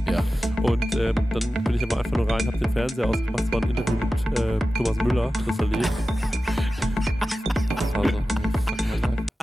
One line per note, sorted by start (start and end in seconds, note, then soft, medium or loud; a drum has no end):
0.08 0.16 A1 medium
0.08 0.11 A3 loud
0.18 0.22 A3 medium
0.18 kick loud
0.33 0.41 E1 medium
0.43 0.54 B1 medium
0.43 0.47 A3 loud
0.43 open hi-hat medium
0.57 0.65 A1 medium
0.57 0.60 A3 medium
0.67 kick loud
0.82 0.85 A3 loud
0.82 claves medium
0.92 1.04 A1 medium
0.92 0.96 A3 medium
0.92 open hi-hat medium
0.92 claves medium
1.07 1.25 A1 medium
1.17 1.20 A3 medium
1.17 kick loud
1.31 1.57 A1 medium
1.31 1.34 A3 medium
1.41 open hi-hat medium
1.56 1.64 A2 loud
1.56 1.58 A3 loud
1.66 1.70 A3 medium
1.66 kick loud
1.80 claves medium
1.90 2.02 A1 medium
1.90 1.94 A3 loud
1.90 kick medium
1.90 open hi-hat medium
2.05 2.13 A1 medium
2.05 2.07 A3 medium
2.15 kick loud
2.29 2.38 E1 medium
2.29 2.32 A3 loud
2.29 claves medium
2.40 2.51 B1 medium
2.40 2.43 A3 medium
2.40 open hi-hat medium
2.40 claves soft
2.54 2.62 A1 medium
2.64 2.68 A3 medium
2.64 kick loud
2.79 2.81 A3 medium
2.89 open hi-hat medium
3.03 3.11 A1 medium
3.03 3.10 A3 medium
3.13 3.17 E4 loud
3.13 kick loud
3.13 claves medium
3.28 3.34 A3 medium
3.38 3.49 A1 loud
3.38 3.44 A3 loud
3.38 open hi-hat medium
3.52 3.60 G1 medium
3.52 3.57 A3 medium
3.52 claves soft
3.63 3.66 A3 medium
3.63 kick loud
3.77 low conga medium
3.77 claves medium
3.87 3.99 A1 medium
3.87 3.91 A3 loud
3.87 open hi-hat medium
3.87 low conga medium
4.02 4.10 A1 medium
4.02 4.04 A3 medium
4.12 kick loud
4.26 4.34 E1 medium
4.26 4.29 A3 loud
4.36 4.48 B1 medium
4.36 4.40 A3 medium
4.36 open hi-hat medium
4.51 4.59 A1 medium
4.61 4.65 A3 medium
4.61 kick loud
4.75 4.78 A3 medium
4.75 claves medium
4.85 4.97 A1 medium
4.85 open hi-hat medium
5.00 5.19 A1 medium
5.00 5.03 A3 loud
5.10 5.14 A3 medium
5.10 kick loud
5.25 5.51 A1 medium
5.35 5.38 A3 medium
5.35 open hi-hat medium
5.49 5.57 A2 medium
5.49 5.52 A3 medium
5.59 kick loud
5.74 5.76 A3 loud
5.74 low conga medium
5.74 claves medium
5.84 5.95 A1 medium
5.84 5.88 A3 medium
5.84 open hi-hat medium
5.84 low conga medium
5.98 6.06 A1 medium
6.08 6.12 A3 loud
6.08 kick loud
6.08 claves medium
6.23 6.31 E1 medium
6.23 6.26 A3 medium
6.33 6.45 B1 medium
6.33 open hi-hat medium
6.33 claves soft
6.48 6.56 A1 medium
6.48 6.50 A3 loud
6.58 6.61 A3 medium
6.58 kick loud
6.82 6.94 E1 medium
6.82 6.86 A3 medium
6.82 open hi-hat medium
6.97 7.15 G1 loud
6.97 6.99 A3 medium
7.07 kick loud
7.07 claves medium
7.21 7.24 A3 loud
7.31 7.35 A3 medium
7.31 open hi-hat medium
7.46 7.54 A1 loud
7.46 claves medium
7.56 7.60 A3 medium
7.56 kick loud
7.70 7.73 A3 medium
7.70 low conga medium
7.70 claves medium
7.80 7.92 A1 medium
7.80 open hi-hat medium
7.80 low conga medium
7.95 8.03 A1 medium
7.95 7.98 A3 loud
8.05 8.09 A3 medium
8.05 kick loud
8.20 8.28 E1 medium
8.30 8.41 B1 medium
8.30 8.33 A3 loud
8.30 open hi-hat medium
8.44 8.52 A1 medium
8.44 8.47 A3 medium
8.54 kick loud
8.69 8.71 A3 loud
8.69 claves medium
8.79 8.90 A1 medium
8.79 8.83 A3 medium
8.79 open hi-hat medium
8.79 claves medium
8.93 9.12 A1 medium
9.03 9.07 A3 loud
9.03 kick loud
9.18 9.29 A1 medium
9.18 9.21 A3 medium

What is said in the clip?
Ja. Und ähm, dann bin ich aber einfach nur rein, habe den Fernseher ausgemacht. Es war ein Interview mit äh, Thomas Müller, das er lief. das war so, ey, fuck my life.